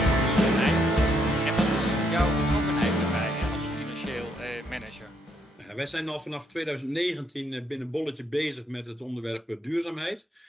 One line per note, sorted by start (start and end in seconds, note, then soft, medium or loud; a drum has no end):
0.00 2.15 A4 medium
0.00 2.16 C5 medium
0.00 2.17 E5 medium
0.05 0.25 C2 medium
0.05 0.35 A2 medium
0.05 0.35 E3 medium
0.05 0.38 A3 medium
0.05 kick medium
0.35 0.55 C2 medium
0.35 0.65 A2 loud
0.35 0.66 E3 loud
0.35 0.67 A3 loud
0.35 snare loud
0.35 open hi-hat medium
0.66 0.86 E2 medium
0.66 0.95 A2 medium
0.66 0.96 E3 medium
0.66 0.97 A3 medium
0.96 1.36 D2 medium
0.96 1.26 A2 medium
0.96 1.27 E3 loud
0.96 1.28 A3 medium
0.96 kick loud
0.96 open hi-hat soft
1.28 1.57 A2 medium
1.28 1.58 E3 loud
1.28 1.59 A3 medium
1.57 1.96 C2 medium
1.57 1.87 A2 medium
1.57 1.89 E3 medium
1.57 1.89 A3 medium
1.57 snare loud
1.57 open hi-hat medium
1.88 2.17 A2 medium
1.88 2.18 E3 medium
1.88 2.17 A3 medium
2.18 2.58 D2 loud
2.18 2.48 D3 medium
2.18 2.49 A3 medium
2.18 2.50 D4 loud
2.18 4.30 A4 medium
2.18 4.30 D5 medium
2.18 kick loud
2.18 open hi-hat medium
2.22 4.31 F5 medium
2.49 2.79 D3 medium
2.49 2.80 A3 medium
2.49 2.81 D4 medium
2.49 kick medium
2.80 3.21 F2 medium
2.80 3.11 D3 loud
2.80 3.12 A3 loud
2.80 3.13 D4 loud
2.80 snare loud
2.80 open hi-hat medium
3.12 3.41 D3 medium
3.12 3.41 A3 medium
3.12 3.44 D4 medium
3.42 3.81 A2 medium
3.42 3.72 D3 medium
3.42 3.73 A3 medium
3.42 3.74 D4 medium
3.42 kick loud
3.42 open hi-hat medium
3.73 4.03 D3 medium
3.73 4.04 A3 medium
3.73 4.06 D4 loud
4.03 4.24 F#1 medium
4.03 4.33 D3 medium
4.03 4.33 A3 medium
4.03 7.56 D4 medium
4.03 snare loud
4.03 open hi-hat medium
4.34 4.55 G1 medium
4.34 4.62 G2 medium
4.34 4.63 D3 medium
4.34 4.64 G3 medium
4.34 7.06 B4 medium
4.34 7.07 D5 medium
4.34 7.08 G5 medium
4.63 4.85 F1 medium
4.63 4.92 G2 medium
4.63 4.93 D3 loud
4.63 4.94 G3 loud
4.63 kick loud
4.63 open hi-hat medium
4.93 5.24 G2 medium
4.93 5.25 D3 medium
4.93 5.25 G3 medium
4.99 5.17 B1 medium
5.25 5.47 B1 medium
5.25 5.55 G2 medium
5.25 5.56 D3 loud
5.25 5.56 G3 loud
5.25 snare loud
5.25 open hi-hat soft
5.56 5.78 D2 medium
5.56 5.86 G2 medium
5.56 5.88 D3 medium
5.56 5.88 G3 medium
5.87 6.27 C2 medium
5.87 6.17 G2 medium
5.87 6.18 D3 medium
5.87 6.19 G3 medium
5.87 kick medium
5.87 snare medium
6.05 snare medium
6.18 6.46 G2 medium
6.18 6.47 D3 medium
6.18 6.48 G3 loud
6.18 snare medium
6.37 snare medium
6.47 6.78 G2 medium
6.47 6.78 D3 medium
6.47 6.79 G3 medium
6.51 6.89 G1 medium
6.51 snare medium
6.67 snare medium
6.79 7.08 G2 medium
6.79 7.09 D3 medium
6.79 7.09 G3 medium
6.79 snare medium
6.98 snare medium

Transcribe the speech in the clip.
duurzaamheid. En wat is jouw betrokkenheid daarbij hè, als financieel manager? Wij zijn al vanaf 2019 binnen Bolletje bezig met het onderwerp duurzaamheid.